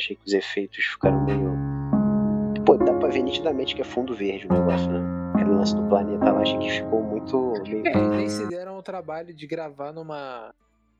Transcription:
1.03 C#2
1.93 G#3
2.80 C#4 F4
4.50 F2
5.35 G#3
6.21 C4 D#4
7.94 G#2

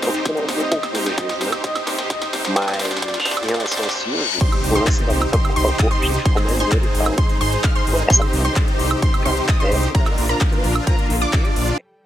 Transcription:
Already playing: G#3 C4 D#4 G4 C5, riser
0.02 G#1 C3 G3 C4 D#4 C5, snare, open hi-hat
0.14 D#4 G4 C5, closed hi-hat
0.25 kick, snare, closed hi-hat
0.36 C3 G3 C4 D#4 D5, closed hi-hat
0.48 G#1, snare, open hi-hat
0.59 C3 G3 C4 D#4 C5 D#5, closed hi-hat
0.72 C3 G4 C5 D#5, kick, snare, closed hi-hat
0.83 snare, closed hi-hat, high woodblock
0.94 C2 C3 G3 C4 D#4 C5, snare, open hi-hat
1.06 D#4 G4 C5, snare, closed hi-hat
1.18 D#4 C5 D#5, kick, snare, closed hi-hat
1.29 snare, closed hi-hat
1.40 C3 G3 C4 D#4 C5, snare, open hi-hat
1.52 D#4 G4 C5, snare, high woodblock
1.64 D#4 G4 C5 D#5, kick, snare, closed hi-hat
1.75 snare, closed hi-hat, high woodblock
1.86 C2 C3 G3 C4 D#4 C5, snare, open hi-hat
1.98 D#4 G4 C5, snare, closed hi-hat
2.10 D#4 D#5, kick, snare, closed hi-hat
2.22 snare, closed hi-hat
2.33 C2 C3 G3 C4 D#4 C5, snare, open hi-hat
2.45 D#4 G4 C5, snare, closed hi-hat
2.56 C3 F3 G3 A#3 C4 D4 C5 D5, kick, snare, closed hi-hat
2.62 snare
2.68 snare, closed hi-hat, high woodblock
2.74 snare
2.79 A#1 C3 G3 C4 D4 G4 C5 D5, snare, open hi-hat
2.85 snare
2.91 snare, closed hi-hat
2.97 snare
3.02 C3 G3 C4 D4 G4 C5 D5, kick, snare, closed hi-hat
3.08 snare
3.14 snare, closed hi-hat
3.20 snare
3.25 A#1 C3 G3 C4 D4 G4 C5 D5, snare, open hi-hat
3.31 snare
3.37 snare, high woodblock
3.43 snare
3.48 C3 G3 C4 D4 G4 C5 D5, kick, snare, closed hi-hat, reverse cymbal
3.54 snare
3.60 snare, closed hi-hat
3.66 snare
3.71 A#1 C3 G3 C4 D4 G4 C5 D5, snare, open hi-hat
3.77 snare
3.83 snare, closed hi-hat
3.89 snare
3.94 C3 G3 C4 D4 C5
4.17 C3 G3 C4 D4 C5
4.41 C3 C4 D#4 G4 C5 C6, kick, closed hi-hat, crash, impact
4.52 closed hi-hat, high woodblock
4.64 C2, open hi-hat
4.75 D#4 G4 C5 C6, closed hi-hat
4.87 kick, clap, closed hi-hat
4.99 closed hi-hat
5.10 C2, open hi-hat
5.22 closed hi-hat, high woodblock
5.33 D#4 G4 C5 C6, kick, closed hi-hat
5.45 closed hi-hat, high woodblock
5.56 C2 D#4 G4 C5 C6, open hi-hat
5.68 closed hi-hat
5.79 D#4 G4 D#6, kick, clap, closed hi-hat
5.91 D#4 G4 C5 C6, closed hi-hat
6.02 C2, open hi-hat
6.14 closed hi-hat
6.25 G#3 D#4 G#4 C5 C6, kick, closed hi-hat
6.37 clap, closed hi-hat, high woodblock
6.49 G#1, open hi-hat
6.60 D#4 G#4 C5 C6, closed hi-hat
6.72 kick, clap, closed hi-hat
6.83 closed hi-hat
6.95 G#1, open hi-hat
7.06 closed hi-hat, high woodblock
7.18 D#4 G#4 C5 C6, kick, closed hi-hat
7.29 closed hi-hat
7.41 G#1 D#4 G#4 C5 C6, open hi-hat
7.52 closed hi-hat
7.64 D#4 G#4 F5 F6, kick, clap, closed hi-hat
7.75 D#4 G#4 C5 C6, closed hi-hat
7.87 G#1, open hi-hat
7.99 closed hi-hat
8.10 C3 C4 D#4 G4 C5 C6, kick, closed hi-hat
8.22 closed hi-hat, high woodblock
8.33 C2, open hi-hat
8.45 D#4 G4 C5 C6, closed hi-hat
8.56 kick, clap, closed hi-hat
8.68 closed hi-hat
8.79 C2, open hi-hat
8.91 closed hi-hat, high woodblock
9.02 D#4 G4 C5 C6, kick, closed hi-hat
9.14 closed hi-hat, high woodblock
9.25 C2 D#4 G4 C5 C6, open hi-hat
9.37 closed hi-hat
9.49 D#4 G4 D#6, kick, clap, closed hi-hat
9.60 D#4 G4 C5 C6, closed hi-hat
9.72 C2, open hi-hat
9.83 closed hi-hat
9.95 A#3 D4 F4 A#4 A#5, kick, closed hi-hat
10.06 clap, closed hi-hat, high woodblock
10.18 A#1, open hi-hat
10.29 D4 F4 A#4 A#5, closed hi-hat
10.41 kick, clap, closed hi-hat
10.52 closed hi-hat
10.64 A#1, open hi-hat
10.75 closed hi-hat, high woodblock
10.87 D4 F4 A#4 A#5, kick, closed hi-hat
10.99 closed hi-hat
11.10 A#1, open hi-hat
11.22 D4 F4 D5 D6, closed hi-hat
11.33 D4 F4 D5 D6, kick, clap, closed hi-hat
11.45 closed hi-hat
11.56 A#1, open hi-hat
11.68 closed hi-hat

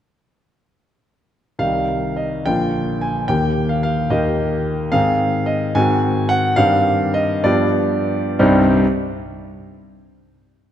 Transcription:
1.59 C2 D#3 G3 D#4 F5
2.17 D#5
2.46 A#1 D3 A#3 F4 G5
3.01 G#5
3.28 D#2 D#3 A#3 G4 G5
3.69 F5
3.83 F5
4.10 D#2 D#3 A#3 G4 D#5
4.92 G#2 D#3 C4 G#4 F5
5.46 D#5
5.75 G#2 D#3 C4 F#4 G#5
6.29 F#5
6.56 G2 D#3 C4 G4 F5
7.14 D#5
7.44 G2 F3 B3 G4 D5
8.39 C2 G2 G3 C4 D#4 G4 C5

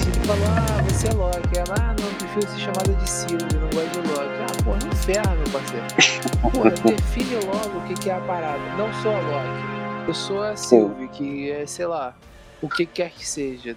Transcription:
Already playing: A#1 C#3 A#3 F4 A#4
0.02 kick, closed hi-hat
0.14 closed hi-hat
0.24 F2, snare, closed hi-hat, high tom, ride
0.35 high tom
0.46 closed hi-hat, high tom
0.57 C#2, snare, mid tom, low woodblock
0.68 closed hi-hat, mid tom, ride
0.79 mid tom, low woodblock
0.89 mid tom, open hi-hat
1.01 A#1, closed hi-hat, mid tom
1.06 closed hi-hat
1.11 C3 G#3 F4 C5, kick, closed hi-hat
1.33 closed hi-hat
1.44 kick
1.55 closed hi-hat
1.66 closed hi-hat
1.76 kick, closed hi-hat
1.98 snare, closed hi-hat
2.20 closed hi-hat
2.42 closed hi-hat
2.75 closed hi-hat
2.80 closed hi-hat
2.85 kick, closed hi-hat
3.07 closed hi-hat
3.29 closed hi-hat
3.40 closed hi-hat
3.50 kick, closed hi-hat
3.72 snare, closed hi-hat
3.94 closed hi-hat
4.05 snare
4.15 closed hi-hat
4.48 closed hi-hat
4.54 closed hi-hat
4.59 kick, closed hi-hat
4.81 closed hi-hat
4.92 kick
5.02 closed hi-hat
5.14 closed hi-hat
5.24 kick, closed hi-hat
5.46 snare, closed hi-hat
5.68 closed hi-hat
5.89 closed hi-hat
6.22 closed hi-hat
6.28 closed hi-hat
6.33 kick, closed hi-hat
6.55 closed hi-hat
6.76 closed hi-hat
6.88 closed hi-hat
6.98 kick, closed hi-hat
7.20 snare, closed hi-hat
7.42 closed hi-hat
7.53 snare
7.63 closed hi-hat
7.96 closed hi-hat
8.02 closed hi-hat
8.07 C3 G#3 F4 C5

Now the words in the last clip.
ele falou: Ah, você é Locke. Ela, ah, não, prefiro ser chamada de Sylvie, não gosto de Locke. Ah, porra, não ferra, meu parceiro. Porra, define logo o que, que é a parada. Não sou a Locke. Eu sou a Sylvie, que é, sei lá, o que quer que seja.